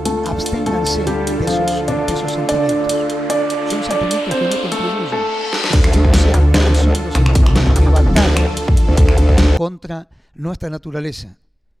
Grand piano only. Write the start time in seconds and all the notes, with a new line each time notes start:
0.05 A3 A4
0.66 A3 A4
1.07 G3 G4
1.47 F3 F4
1.88 D3 D4
2.49 D4 D5
3.30 D4 D5
3.91 D4 D5
4.31 C4 C5
4.72 A3 A4
5.12 A3 A4